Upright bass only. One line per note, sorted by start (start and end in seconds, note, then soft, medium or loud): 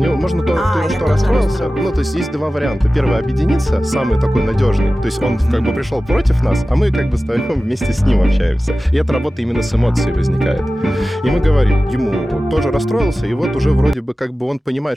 0.00 0.14 C2 medium
0.21 0.57 D2 loud
0.64 0.87 F#2 medium
0.90 1.04 F#1 medium
1.07 1.43 G1 loud
1.50 1.86 A#1 medium
1.93 2.37 D2 medium
2.37 2.59 F2 medium
2.64 2.77 A1 medium
2.80 3.17 A#1 loud
3.23 3.60 C2 medium
3.67 4.03 D2 loud
4.10 4.33 C2 medium
4.37 4.51 F#1 medium
4.54 4.90 G1 loud
4.97 5.33 A#1 medium
5.39 5.76 D2 loud
5.82 6.05 A1 medium
6.09 6.23 A1 medium
6.25 6.62 A#1 loud
6.69 7.05 C2 medium
7.11 7.48 D2 loud
7.55 7.78 F#2 medium
7.82 7.96 F#1 medium
7.98 8.35 G1 loud
8.41 8.78 A#1 medium
8.85 9.27 D2 loud
9.27 9.50 F2 medium
9.54 9.68 A1 medium
9.71 10.08 A#1 loud
10.14 10.51 C2 medium
10.57 10.94 D2 loud
11.00 11.23 F#2 medium
11.27 11.41 F#1 medium
11.43 11.80 G1 loud
11.87 12.23 A#1 medium
12.30 12.53 D2 loud
12.56 12.70 F2 medium
12.73 12.96 A2 loud
13.00 13.14 A1 medium
13.16 13.59 A#1 loud
13.59 13.93 C2 medium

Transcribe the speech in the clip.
Не, можно то, а, ты, что расстроился. Ну, то есть есть два варианта. Первый объединиться, самый такой надежный. То есть он угу. как бы пришел против нас, а мы как бы стоим вместе с ним общаемся. И эта работа именно с эмоцией возникает. Угу. И мы говорим, ему тоже расстроился, и вот уже вроде бы как бы он понимает,